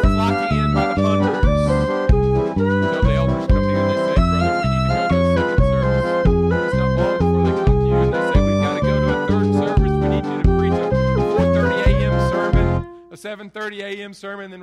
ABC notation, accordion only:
X:1
M:9/8
L:1/8
Q:3/8=86
K:none
V:1 name="Accordion"
z [G,B,DG] z [G,B,DG] z [G,B,DG] z [G,B,DG] [G,B,DG] | z [E,G,CE] z [E,G,CE] z [E,G,CE] z [E,G,CE] [E,G,CE] | z [F,_A,CF] z [F,A,CF] z [F,A,CF] z [F,A,CF] [F,A,CF] | z [F,_A,CF] z [F,A,CF] z [F,A,CF] z [F,A,CF] [F,A,CF] |
z [D,G,B,D] z [D,G,B,D] z [D,G,B,D] z [D,G,B,D] [D,G,B,D] | z [F,_A,CF] z [F,A,CF] z [F,A,CF] z [F,A,CF] [F,A,CF] | [F,_A,CF] z8 |]